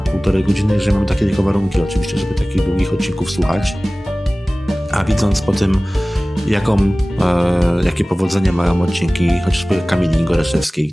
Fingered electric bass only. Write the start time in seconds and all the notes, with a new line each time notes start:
0.06 D2
0.37 C2
0.68 A#1
0.90 C2
1.11 D2
1.33 D#2
1.54 F#1
1.74 G1
1.96 G1
2.17 A#1
2.38 C2
2.58 D2
2.79 A1
3.21 F#1
3.43 G1
3.73 F#1
4.06 G1
4.27 A#1
4.47 C2
4.69 D2
4.90 D2
5.32 D2
5.52 D2
5.74 F#2
5.95 A1
6.16 D2
6.58 A#1
6.78 C2
7.10 A#1
7.42 A1
7.62 A#1
7.83 D2
8.45 F2
9.09 F2
9.92 A1
10.13 A#1
10.44 C2